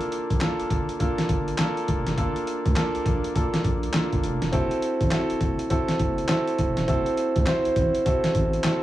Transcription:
0.00 0.19 A#3 medium
0.00 0.19 D4 medium
0.00 0.20 F4 medium
0.00 0.20 A4 medium
0.00 closed hi-hat soft
0.12 closed hi-hat medium
0.30 0.40 A#1 medium
0.30 kick medium
0.30 closed hi-hat medium
0.40 0.78 A#3 medium
0.40 0.78 D4 medium
0.40 0.78 F4 medium
0.40 0.79 A4 medium
0.40 snare medium
0.40 clap medium
0.40 closed hi-hat medium
0.60 0.64 G1 soft
0.60 closed hi-hat soft
0.70 0.86 G1 medium
0.70 kick medium
0.70 closed hi-hat medium
0.89 closed hi-hat medium
0.99 1.37 A#3 medium
0.99 1.37 D4 medium
0.99 1.37 F4 medium
0.99 1.38 A4 medium
0.99 kick medium
0.99 closed hi-hat medium
1.18 snare medium
1.18 closed hi-hat medium
1.29 1.54 G1 medium
1.29 kick medium
1.29 closed hi-hat medium
1.48 closed hi-hat soft
1.58 1.96 A#3 medium
1.58 1.96 D4 medium
1.58 1.96 F4 medium
1.58 1.97 A4 loud
1.58 snare loud
1.58 clap medium
1.58 closed hi-hat medium
1.77 closed hi-hat soft
1.88 2.04 F1 medium
1.88 kick medium
1.88 closed hi-hat medium
2.07 2.16 F1 loud
2.07 snare medium
2.07 closed hi-hat medium
2.17 2.33 G1 loud
2.17 2.55 A#3 medium
2.17 2.55 D4 medium
2.17 2.55 F4 medium
2.17 2.55 A4 medium
2.17 kick loud
2.17 closed hi-hat medium
2.36 closed hi-hat medium
2.47 closed hi-hat medium
2.66 2.75 D2 medium
2.66 kick medium
2.66 closed hi-hat medium
2.76 3.13 A#3 medium
2.76 3.14 D4 medium
2.76 3.14 F4 medium
2.76 3.14 A4 loud
2.76 snare medium
2.76 clap medium
2.76 closed hi-hat medium
2.95 3.00 A#1 soft
2.95 closed hi-hat soft
3.06 3.21 A#1 medium
3.06 kick loud
3.06 closed hi-hat medium
3.24 closed hi-hat medium
3.35 3.72 A#3 medium
3.35 3.72 D4 medium
3.35 3.73 F4 medium
3.35 3.73 A4 medium
3.35 kick medium
3.35 closed hi-hat medium
3.54 snare medium
3.54 closed hi-hat medium
3.64 3.89 A#1 loud
3.64 kick medium
3.64 closed hi-hat medium
3.83 closed hi-hat soft
3.93 4.31 A#3 medium
3.93 4.31 D4 medium
3.93 4.31 F4 medium
3.93 4.32 A4 medium
3.93 snare loud
3.93 clap medium
3.93 closed hi-hat medium
4.12 4.22 G1 medium
4.12 kick medium
4.12 closed hi-hat soft
4.24 4.39 F1 loud
4.24 closed hi-hat medium
4.42 4.51 E1 medium
4.42 snare medium
4.42 closed hi-hat medium
4.52 4.68 F#1 medium
4.52 4.90 C4 medium
4.52 4.90 E4 medium
4.52 4.90 F#4 medium
4.52 4.91 A4 loud
4.52 kick loud
4.52 closed hi-hat medium
4.71 closed hi-hat soft
4.82 closed hi-hat medium
5.01 5.10 A1 loud
5.01 kick medium
5.01 closed hi-hat medium
5.11 5.49 C4 medium
5.11 5.49 E4 medium
5.11 5.49 F#4 medium
5.11 5.49 A4 loud
5.11 snare medium
5.11 clap medium
5.11 closed hi-hat medium
5.30 5.35 F#1 soft
5.30 closed hi-hat medium
5.41 5.56 F#1 medium
5.41 kick loud
5.41 closed hi-hat medium
5.59 closed hi-hat medium
5.70 6.08 C4 medium
5.70 6.08 E4 medium
5.70 6.08 F#4 medium
5.70 6.08 A4 medium
5.70 kick medium
5.70 closed hi-hat medium
5.88 snare medium
5.88 closed hi-hat medium
5.99 6.24 F#1 medium
5.99 kick medium
5.99 closed hi-hat medium
6.18 closed hi-hat soft
6.28 6.66 C4 medium
6.28 6.67 E4 medium
6.28 6.67 F#4 medium
6.28 6.67 A4 medium
6.28 snare loud
6.28 clap medium
6.28 closed hi-hat medium
6.48 closed hi-hat soft
6.58 6.74 F1 medium
6.58 kick medium
6.58 closed hi-hat medium
6.77 6.86 E1 medium
6.77 snare medium
6.77 closed hi-hat medium
6.88 7.04 F#1 loud
6.88 7.25 C4 medium
6.88 7.26 E4 medium
6.88 7.26 F#4 medium
6.88 7.26 A4 loud
6.88 kick loud
6.88 closed hi-hat medium
7.06 closed hi-hat medium
7.17 closed hi-hat medium
7.36 7.45 D2 medium
7.36 kick medium
7.36 closed hi-hat medium
7.46 7.84 C4 medium
7.46 7.84 E4 medium
7.46 7.84 F#4 medium
7.46 7.85 C5 loud
7.46 snare medium
7.46 clap medium
7.46 closed hi-hat medium
7.65 7.70 A1 soft
7.65 closed hi-hat medium
7.76 7.92 A1 medium
7.76 kick loud
7.76 closed hi-hat medium
7.95 closed hi-hat medium
8.05 8.43 C4 medium
8.05 8.43 E4 medium
8.05 8.43 F#4 medium
8.05 8.43 A4 medium
8.05 kick loud
8.05 closed hi-hat medium
8.24 snare medium
8.24 closed hi-hat medium
8.35 8.59 A1 loud
8.35 kick medium
8.35 closed hi-hat medium
8.53 closed hi-hat soft
8.64 8.82 C4 medium
8.64 8.82 E4 medium
8.64 8.82 F#4 medium
8.64 8.82 A4 medium
8.64 snare loud
8.64 clap medium
8.64 closed hi-hat medium

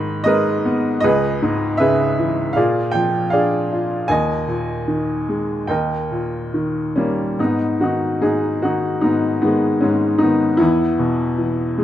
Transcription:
0.00 1.00 G#2 medium
0.00 1.00 D#3 medium
0.00 0.22 D#5 medium
0.00 0.28 B5 medium
0.24 1.01 G#3 medium
0.24 1.00 A#4 medium
0.24 1.00 B4 medium
0.24 0.99 D#5 medium
0.65 1.03 B3 medium
1.00 2.53 C#2 medium
1.00 1.79 G#4 medium
1.00 1.78 B4 medium
1.00 1.82 D#5 medium
1.42 2.54 G#2 medium
1.77 2.54 C#3 soft
1.77 2.53 G#4 medium
1.77 2.52 B4 medium
1.77 2.58 E5 medium
2.19 2.56 E3 medium
2.53 4.06 A#2 medium
2.53 3.32 G#4 medium
2.53 3.32 D5 medium
2.53 2.94 F5 medium
2.91 4.07 F3 soft
2.91 3.29 G5 medium
3.30 4.08 D4 soft
3.30 4.06 G#4 medium
3.30 4.06 D5 soft
3.30 4.11 F5 medium
3.72 4.09 F4 medium
4.08 5.65 D#2 medium
4.08 5.66 D#5 medium
4.08 5.65 G#5 medium
4.48 5.65 A#2 soft
4.88 5.67 D#3 soft
5.29 5.68 G#3 soft
5.67 7.35 D#2 medium
5.67 7.35 A#4 soft
5.67 7.35 D#5 soft
5.67 6.92 G5 medium
6.11 7.35 A#2 soft
6.54 7.36 D#3 soft
6.96 7.38 G3 soft
6.96 7.37 A#3 soft
6.96 7.40 C#4 medium
7.39 8.20 G#2 soft
7.39 7.79 B3 soft
7.39 7.78 D#4 medium
7.80 8.61 D#3 soft
7.80 8.20 D#4 soft
7.80 8.23 F#4 medium
8.22 9.01 G#2 soft
8.22 8.60 D#4 medium
8.22 8.63 G#4 medium
8.62 9.41 D#3 soft
8.62 9.00 D#4 medium
8.62 9.00 F#4 medium
9.01 9.81 G#2 soft
9.01 9.40 B3 soft
9.01 9.39 D#4 medium
9.42 10.20 D#3 soft
9.42 9.80 G#3 soft
9.42 9.83 B3 medium
9.81 10.58 G#2 soft
9.81 10.22 C#4 medium
9.85 10.20 G#3 soft
10.18 10.59 D#3 soft
10.18 10.58 B3 soft
10.18 10.60 D#4 medium
10.57 11.83 E2 medium
10.57 11.83 E4 medium
10.62 11.83 B3 medium
10.99 11.83 B2 soft
11.38 11.83 E3 soft
11.78 11.83 G#3 medium

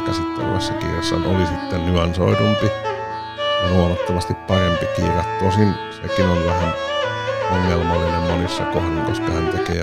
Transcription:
0.00 2.03 E2 medium
0.00 0.46 A2 medium
0.00 1.00 E3 medium
0.00 0.42 E4 medium
0.00 0.79 E4 medium
0.41 0.69 D4 medium
0.46 2.54 A2 medium
0.67 1.25 E4 medium
0.80 1.37 E4 medium
1.00 1.52 E3 medium
1.23 1.51 D4 medium
1.36 1.64 D4 medium
1.50 3.07 E3 medium
1.50 2.04 C#4 medium
1.61 2.13 C#4 medium
2.03 4.08 E2 medium
2.31 2.60 D5 loud
2.44 2.72 D5 medium
2.54 4.60 A2 medium
2.59 2.83 C#5 medium
2.71 2.99 C#5 medium
2.84 2.91 A4 medium
2.90 2.97 G4 medium
2.95 3.12 A4 medium
2.95 3.08 A4 medium
3.07 3.57 E3 medium
3.07 3.25 A4 soft
3.38 3.69 D5 loud
3.51 3.71 D5 medium
3.57 5.52 E3 medium
3.68 3.94 C#5 medium
3.73 3.79 D5 soft
3.78 4.07 C#5 medium
3.95 4.20 A4 medium
4.06 6.52 E2 medium
4.06 4.31 A4 soft
4.49 4.76 D5 loud
4.60 5.01 A2 medium
4.60 5.10 D5 medium
4.75 5.00 C#5 medium
5.01 7.03 A2 medium
5.01 5.77 A4 medium
5.12 5.89 A4 medium
5.52 6.02 E3 medium
6.02 7.53 E3 medium
6.09 6.23 C#5 loud
6.20 6.37 B4 loud
6.20 6.34 C#5 medium
6.33 6.45 B4 medium
6.33 6.50 C#5 loud
6.45 6.63 A4 loud
6.45 6.73 C#5 medium
6.53 8.53 E2 medium
6.62 6.74 E5 loud
6.73 6.90 C#5 loud
6.73 6.87 E5 medium
6.86 7.00 C#5 medium
6.86 7.04 D5 loud
6.99 9.01 A2 medium
6.99 7.29 B4 loud
6.99 7.67 D5 medium
7.27 7.43 C#5 loud
7.42 7.55 A4 loud
7.53 8.03 E3 medium
7.53 7.68 B4 loud
7.66 7.83 G4 loud
7.66 7.79 B4 medium
7.79 7.92 G4 medium
7.79 7.95 A4 loud
7.91 8.32 A4 medium
7.91 8.09 C#5 loud
8.03 9.52 E3 medium
8.07 8.19 A4 medium
8.20 8.34 C#5 loud
8.32 8.47 C#4 medium
8.32 8.45 C#5 medium
8.43 8.57 C#4 medium
8.43 8.59 E4 loud
8.53 9.73 E2 medium
8.53 8.81 E4 medium
8.57 8.72 D4 medium
8.71 8.98 E4 medium
8.82 9.33 E4 medium
8.96 9.10 D4 medium
9.02 9.73 A2 medium
9.08 9.20 F#4 medium
9.21 9.33 E4 medium
9.33 9.62 E4 medium
9.33 9.48 G4 medium
9.46 9.60 F#4 medium
9.52 9.73 E3 medium
9.59 9.73 F#4 medium
9.59 9.73 G4 medium

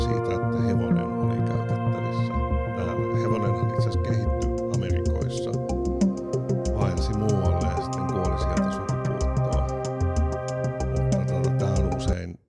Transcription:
0.00 4.42 A#2 medium
0.00 6.15 A#3 medium
0.00 5.90 F4 medium
0.00 0.62 D5 medium
0.11 0.18 A#2 medium
0.43 0.50 A#2 medium
0.43 6.24 C5 medium
0.59 0.66 A#2 medium
0.75 0.82 A#2 medium
0.91 0.95 F3 loud
1.23 1.34 A#2 medium
1.39 1.46 A#2 medium
1.55 1.62 A#2 medium
1.71 1.78 A#2 medium
1.87 1.94 A#2 medium
2.19 2.26 A#2 medium
2.35 2.42 D2 medium
2.51 2.58 D2 medium
2.66 2.74 A#2 medium
2.98 3.06 A#2 medium
3.14 3.22 A#2 medium
3.30 3.38 A#2 medium
3.46 3.51 A#2 medium
3.62 3.67 A#2 medium
3.78 3.86 A#2 loud
3.94 4.01 F2 medium
4.10 4.14 A#2 loud
4.26 4.30 D2 medium
4.42 4.49 C2 medium
4.42 12.13 C3 medium
4.42 closed hi-hat medium
4.58 closed hi-hat soft
4.74 4.81 C3 medium
4.74 closed hi-hat medium
4.90 4.97 F2 medium
4.90 closed hi-hat soft
4.99 12.13 C4 medium
5.06 5.13 D#2 medium
5.06 closed hi-hat medium
5.21 5.29 C3 medium
5.21 closed hi-hat soft
5.37 12.13 D#5 medium
5.37 closed hi-hat medium
5.53 5.61 C3 medium
5.53 closed hi-hat soft
5.69 5.77 C2 medium
5.69 closed hi-hat medium
5.69 low woodblock medium
5.85 5.93 C2 medium
5.85 closed hi-hat soft
5.89 12.13 G4 medium
6.01 6.06 G3 loud
6.01 closed hi-hat medium
6.17 closed hi-hat soft
6.33 6.44 C3 medium
6.33 closed hi-hat medium
6.49 6.57 C3 medium
6.49 closed hi-hat soft
6.65 6.73 C2 medium
6.65 closed hi-hat medium
6.81 6.89 C3 medium
6.81 closed hi-hat soft
6.81 low woodblock medium
6.97 7.05 C2 medium
6.97 closed hi-hat medium
7.13 closed hi-hat soft
7.29 7.37 C3 medium
7.29 closed hi-hat medium
7.45 7.53 F2 medium
7.45 closed hi-hat soft
7.61 7.69 D#2 medium
7.61 closed hi-hat medium
7.77 7.84 C3 medium
7.77 closed hi-hat soft
7.77 low woodblock medium
7.93 closed hi-hat medium
8.09 8.16 C3 medium
8.09 closed hi-hat soft
8.09 low woodblock medium
8.25 8.32 C2 medium
8.25 closed hi-hat medium
8.41 8.48 C2 medium
8.41 closed hi-hat soft
8.57 8.61 G3 loud
8.57 closed hi-hat medium
8.73 closed hi-hat soft
8.89 9.00 C3 medium
8.89 closed hi-hat medium
9.05 9.12 C3 medium
9.05 closed hi-hat soft
9.21 9.28 C2 medium
9.21 closed hi-hat medium
9.37 9.44 C3 medium
9.37 closed hi-hat soft
9.53 9.60 C2 medium
9.53 closed hi-hat medium
9.69 closed hi-hat soft
9.85 9.92 C3 medium
9.85 closed hi-hat loud
10.01 10.08 F2 medium
10.01 closed hi-hat soft
10.16 10.24 D#2 medium
10.16 closed hi-hat medium
10.32 10.40 C3 medium
10.32 closed hi-hat soft
10.48 closed hi-hat medium
10.64 10.72 C3 medium
10.64 closed hi-hat soft
10.80 10.88 C2 medium
10.80 closed hi-hat medium
10.80 low woodblock medium
10.96 11.04 C2 medium
10.96 closed hi-hat soft
11.12 11.17 G3 loud
11.12 closed hi-hat medium
11.28 closed hi-hat soft
11.44 11.55 C3 medium
11.44 closed hi-hat medium
11.60 11.67 C3 medium
11.60 closed hi-hat soft
11.76 11.83 C2 medium
11.76 closed hi-hat medium
11.92 11.99 C3 medium
11.92 closed hi-hat soft
11.92 low woodblock medium
12.08 12.13 C2 medium
12.08 closed hi-hat medium

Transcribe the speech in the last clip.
siitä, että hevonen oli käytettävissä täällä. Hevonenhan itse asiassa kehittyi Amerikoissa, vaelsi muualle ja sitten kuoli sieltä sukupuuttoon. Mutta tota, tämä on usein